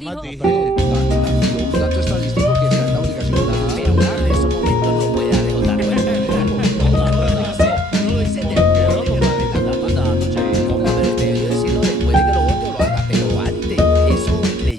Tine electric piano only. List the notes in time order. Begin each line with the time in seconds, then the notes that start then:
0.76 A#3 C4 D#4 G4 C5
1.10 A#3 C4 D#4 G4 D#5
2.70 A#3 C4 D#4 G4 A#4
3.35 A#3 C#4 F4 G#4 C#5
4.33 A#3 C#4 F4 G#4 C#5
4.81 A#3 C#4 F4 G#4 D#5
5.14 A#3 C#4 F4 G#4 C5
5.61 G#3 C4 D#4 G4 C5
6.29 C3 G#3 D#4 G4 A#4
7.92 G#3 C4 D#4 G4 D#5
8.56 A#3 C4 D#4 F4 C5
9.54 A#3 C4 D#4 F4 A#4
10.04 A#3 C4 D#4 F4 C5
10.36 A#3 C4 D#4 F4 C5
10.84 A#3 C#4 F4 G#4 C5
11.49 A#3 C#4 F4 G#4 C#5
13.13 A#3 C#4 F4 G#4 A#4
13.77 A#3 C#4 F4 G#4 A#4